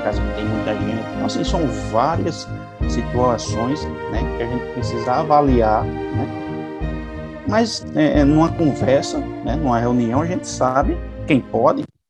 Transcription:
Already playing: woodwind section A#3 F4 F5, french horn section A#3, viola section D4, cello section D4, flute D5, violin section D5, trumpet F5
0.11 double bass section G#1, trombone section D#3 C4, woodwind section C4 D#4 G#4, french horn section C4, cello section D#4, viola section D#4, violin section C5 D#5, flute D#5, taiko
0.15 tuba G#1
0.46 double bass section G#1, tuba G#1, taiko low-mid
0.80 double bass section G#1, tuba G#1, violin section D#5, taiko low-mid
1.12 tuba G#1, double bass section G#1, french horn section G#3, cello section C4, viola section C4, violin section C5 F5, flute C5
1.47 double bass section G#1, tuba G#1, violin section D#5, taiko
1.80 tuba G#1, double bass section G#1
2.14 tuba G#1, double bass section G#1, violin section C5, taiko low-mid
2.47 tuba G#1, double bass section G#1
2.79 tuba D#2, double bass section D#2, trombone section D#3 A#3, timpani D#3, french horn section A#3, woodwind section A#3 D#4 A#4 D#5, cello section D#4, viola section D#4, violin section C5 D#5, flute D#5, trumpet D#5, taiko
3.14 tuba D#2, double bass section D#2, taiko low-mid
3.45 tuba D#2, double bass section D#2, french horn section G#4, violin section A#4 C6, cello section C5, viola section C5, flute C6, taiko low-mid
3.69 french horn section G4, cello section A#4, viola section A#4, flute A#5, violin section A#5
3.81 tuba D#2, double bass section D#2
3.91 french horn section G4, viola section A#4, cello section A#4, violin section A#5, flute A#5
4.13 double bass section D#2, tuba D#2, trombone section D#3 A#3, violin section G4 A#5, french horn section G4, cello section A#4, viola section A#4, trumpet D#5, flute A#5, taiko
4.46 tuba D#2, double bass section D#2, violin section G4
4.78 tuba D#2, double bass section D#2, french horn section G#4, violin section A#4 C6, viola section C5, cello section C5, flute C6, taiko low-mid
5.02 french horn section G4, viola section A#4, cello section A#4, flute A#5, violin section A#5
5.15 tuba D#2, double bass section D#2
5.24 french horn section F4, viola section G#4, cello section G#4, violin section G#5, flute G#5
5.45 tuba D#2, double bass section D#2, trombone section D#3 A#3, french horn section D#4, cello section G4, viola section G4, violin section C5, trumpet D#5, flute G5, taiko
5.49 violin section G5
5.81 double bass section D#2, tuba D#2, violin section A#4, taiko low-mid
6.13 tuba D#2, double bass section D#2, violin section C5, taiko low-mid
6.46 double bass section D#2, tuba D#2, violin section A#4
6.79 double bass section D#2, tuba D#2, trombone section D#3 A#3, french horn section A#3, cello section D#4, viola section D#4, violin section C5 D#5, trumpet D#5, flute D#5, taiko
7.15 double bass section D#2, tuba D#2
7.47 tuba D#2, double bass section D#2, violin section A#4, taiko low-mid
7.81 double bass section D#2, tuba D#2, violin section C5
8.14 double bass section A#1, tuba A#1, timpani A#2, trombone section F3 A#3, woodwind section A#3 F4 A#4 D5, french horn section D4, viola section F4, cello section F4, trumpet D5, violin section D5 F5, flute F5, taiko
8.49 tuba A#1, double bass section A#1, taiko low-mid
8.81 tuba A#1, double bass section A#1, violin section C5, taiko low-mid
9.15 double bass section A#1, tuba A#1, violin section A#4
9.46 double bass section A#1, tuba A#1, trombone section F3 A#3, french horn section A#3, cello section D4, viola section D4, violin section D5, flute D5, trumpet D5, taiko
9.82 double bass section A#1, tuba A#1
10.15 double bass section A#1, tuba A#1, violin section D5, taiko low-mid
10.49 tuba A#1, double bass section A#1, violin section A#4
10.81 tuba G#1, double bass section G#1, trombone section F3 G#3, french horn section G#3, cello section C4, viola section C4, woodwind section D#4 G#4 D#5, violin section C5, flute C5, trumpet D#5, taiko
11.17 tuba G#1, double bass section G#1
11.51 tuba G#1, double bass section G#1

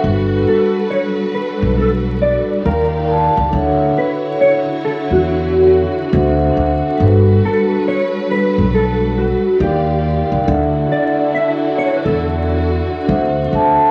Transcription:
Already playing: string section F#4
0.01 upright bass G1, vibraphone G3 D4 F#4, string section G3 A4 B4
0.05 vibraphone A4 B4
0.49 clean electric guitar A4
0.91 clean electric guitar C#5
1.35 clean electric guitar B4
1.62 upright bass B1
1.78 clean electric guitar A4
2.22 clean electric guitar D5
2.61 string section D#3 F4 G4 D5, vibraphone D#4 A#4 D5
2.65 upright bass D#2, clean electric guitar A#4, vibraphone F5 G5
3.04 vibraphone D#4 A#4 D5
3.09 vibraphone F5 A5
3.37 upright bass C#2
3.48 string section D3 E4 F#4 C#5, vibraphone D4 A4 C#5
3.52 upright bass D2, vibraphone E5 F#5
3.98 clean electric guitar B4
4.41 clean electric guitar C#5
4.85 clean electric guitar A4
5.11 upright bass E2, clean electric guitar F#4
6.10 upright bass D2, string section C4, vibraphone D4 A4 C5
6.14 vibraphone E5 F#5
6.53 upright bass D2, vibraphone D4 A4 C5
6.57 vibraphone E5 F#5
6.96 upright bass G1, vibraphone G3 D4 F#4, string section G3 A4 B4
7.01 vibraphone A4 B4
7.45 clean electric guitar A4
7.88 clean electric guitar C#5
8.31 clean electric guitar B4
8.58 upright bass B1
8.74 clean electric guitar A4
9.18 clean electric guitar F#4
9.57 upright bass D#2, string section D#3 F4 G4 D5, vibraphone D#4 A#4 D5, clean electric guitar G4
9.62 vibraphone F5 G5
10.01 vibraphone D#4 A#4 D5
10.05 vibraphone F5 G5
10.32 upright bass C#2
10.44 upright bass D2, string section D3 D4 E4 F#4, vibraphone D4 A4 D5
10.49 vibraphone E5 F#5
10.92 clean electric guitar D5
11.35 clean electric guitar E5
11.78 clean electric guitar C#5
11.96 clean electric guitar B4
12.05 upright bass E2, clean electric guitar A4
13.05 upright bass D2, string section C4, vibraphone D4 A4 C5
13.09 vibraphone E5 F#5
13.48 vibraphone D4 A4 C5
13.52 upright bass D2, vibraphone E5 A5

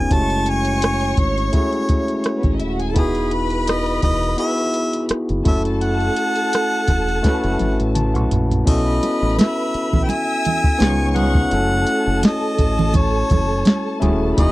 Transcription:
Already playing: tine electric piano B3 C#4 D#4 F4 G#4, harmonica G#5
0.10 fingered electric bass F#1, tine electric piano A3 C#4 E4 F#4 G4, string section C#5 C#6, harmonica A5, kick, closed hi-hat
0.19 tine electric piano G#3
0.30 closed hi-hat
0.46 harmonica G#5, closed hi-hat
0.65 closed hi-hat
0.82 cross-stick, closed hi-hat
1.01 closed hi-hat
1.17 fingered electric bass G#1, harmonica C#5, kick, closed hi-hat
1.38 closed hi-hat
1.52 tine electric piano A3 C#4 E4 F#4 G#4, kick, closed hi-hat
1.73 closed hi-hat
1.89 kick, closed hi-hat
2.08 closed hi-hat
2.24 cross-stick, closed hi-hat
2.35 string section B3 B4
2.43 fingered electric bass A1, string section C#4 C#5, kick, closed hi-hat
2.52 string section D#4 D#5
2.60 fingered electric bass D#1, string section E4 E5, closed hi-hat
2.70 string section F#4 F#5
2.80 string section G#4 G#5, closed hi-hat
2.89 string section A4 A5
2.94 fingered electric bass E1, tine electric piano B3 D#4 E4 F#4 G#4, harmonica G#4, string section B4 B5, kick, closed hi-hat
3.15 closed hi-hat
3.31 harmonica B4, closed hi-hat
3.50 closed hi-hat
3.67 harmonica D#5, cross-stick, closed hi-hat
3.86 closed hi-hat
4.02 fingered electric bass E1, harmonica D#5, kick, cross-stick, closed hi-hat
4.23 closed hi-hat
4.37 tine electric piano B3 E4 F#4 G#4, harmonica E5, closed hi-hat
4.58 closed hi-hat
4.74 closed hi-hat
4.93 closed hi-hat
5.09 muted fingered electric bass stroke, cross-stick, closed hi-hat
5.29 fingered electric bass F#1, closed hi-hat
5.44 fingered electric bass F#1, tine electric piano A3 C#4 E4 F#4 A4, string section A4 A5, harmonica E5, kick, closed hi-hat
5.65 closed hi-hat
5.81 harmonica F#5, closed hi-hat
6.00 closed hi-hat
6.16 closed hi-hat
6.36 closed hi-hat
6.53 cross-stick, closed hi-hat
6.88 fingered electric bass E1, kick, cross-stick, closed hi-hat
7.08 closed hi-hat
7.23 tine electric piano A3 C#4 E4 F#4 B4, kick, snare, closed hi-hat
7.44 fingered electric bass F#1, closed hi-hat
7.59 fingered electric bass G#1, closed hi-hat, high tom
7.80 fingered electric bass A1, closed hi-hat
7.95 tine electric piano A5, closed hi-hat, mid tom
8.14 fingered electric bass B1, tine electric piano F#5, closed hi-hat, mid tom
8.31 fingered electric bass A#1, closed hi-hat, floor tom
8.51 closed hi-hat, floor tom
8.65 fingered electric bass B1, tine electric piano B3 C#4 E4 F#4 A4, string section B4 B5, harmonica D#5, kick, closed hi-hat, crash
9.03 closed hi-hat, muted conga
9.23 fingered electric bass A1
9.39 harmonica E5, snare, closed hi-hat, high conga
9.74 muted fingered electric bass stroke, closed hi-hat
9.93 fingered electric bass B1, kick, low conga
10.04 harmonica G5
10.08 string section E5 E6, harmonica G#5, closed hi-hat, muted conga
10.45 closed hi-hat, muted conga, low conga
10.64 kick
10.78 fingered electric bass C#2, tine electric piano B3 C#4 D#4 F4 G#4, string section C#5 C#6, snare, closed hi-hat, high conga
11.10 tine electric piano B3, harmonica G#5
11.15 tine electric piano C#4 D#4 F4 G#4, harmonica F#5, closed hi-hat, high conga
11.35 kick
11.50 fingered electric bass F#1, tine electric piano A3 C#4 E4 F#4 A4, string section A4 A5, closed hi-hat
11.87 closed hi-hat
12.07 fingered electric bass F#1
12.23 harmonica D#5, snare, closed hi-hat, high conga
12.59 fingered electric bass A1, kick, closed hi-hat
12.79 low conga
12.94 harmonica C#5, kick, closed hi-hat, muted conga, low conga
13.30 fingered electric bass F#1, kick, closed hi-hat, muted conga, low conga
13.65 snare, closed hi-hat, high conga
14.00 fingered electric bass D#1, tine electric piano A3 C#4 E4 F#4 G#4, kick, closed hi-hat, high conga
14.36 fingered electric bass E1, tine electric piano B3 D#4 E4 F#4 G#4, string section B4 B5, harmonica D#5, kick, closed hi-hat

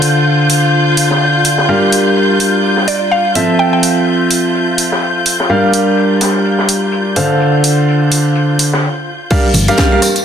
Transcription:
Already playing: upright piano D3 D4 A4 C5 F5, string section F4 G6
0.02 open hi-hat
0.26 closed hi-hat
0.49 closed hi-hat, open hi-hat
0.73 closed hi-hat
0.97 open hi-hat
1.11 snare
1.21 closed hi-hat
1.45 closed hi-hat, open hi-hat
1.58 snare
1.69 upright piano G3 D4 G4 A#4 F5, closed hi-hat
1.92 closed hi-hat, open hi-hat
2.16 closed hi-hat
2.40 closed hi-hat, open hi-hat
2.54 closed hi-hat
2.64 closed hi-hat
2.77 snare
2.88 synth pluck D5, open hi-hat
3.11 synth pluck F5, closed hi-hat
3.35 upright piano F3 C4 F4 A4 E5, open hi-hat
3.59 synth pluck G5, closed hi-hat
3.73 synth pluck G5
3.83 closed hi-hat, open hi-hat
4.07 closed hi-hat
4.31 open hi-hat
4.54 closed hi-hat
4.78 closed hi-hat, open hi-hat
4.92 snare
5.02 closed hi-hat
5.25 closed hi-hat, open hi-hat
5.40 snare
5.49 upright piano G3 D4 G4 A#4 F5, closed hi-hat
5.73 closed hi-hat, open hi-hat
5.97 closed hi-hat
6.21 snare, closed hi-hat, open hi-hat
6.45 closed hi-hat
6.59 snare
6.69 closed hi-hat, open hi-hat
6.92 closed hi-hat
7.16 upright piano D3 D4 A4 C5 F5, closed hi-hat, open hi-hat
7.40 closed hi-hat
7.64 closed hi-hat, open hi-hat
7.88 closed hi-hat
8.12 closed hi-hat, open hi-hat
8.35 closed hi-hat
8.59 closed hi-hat, open hi-hat
8.73 snare
9.30 upright piano G3 D4 G4 A#4 F5, kick, closed hi-hat, crash, tambourine
9.54 fingered electric bass G1, closed hi-hat, open hi-hat, tambourine, high conga
9.68 upright piano G3 D4 G4 A#4 F5, closed hi-hat, tambourine
9.77 upright piano G3 D4 G4 A#4 F5, kick, snare, closed hi-hat, tambourine
9.92 upright piano G3 D4 G4 A#4 F5
10.02 cross-stick, closed hi-hat, open hi-hat, tambourine
10.15 closed hi-hat, tambourine

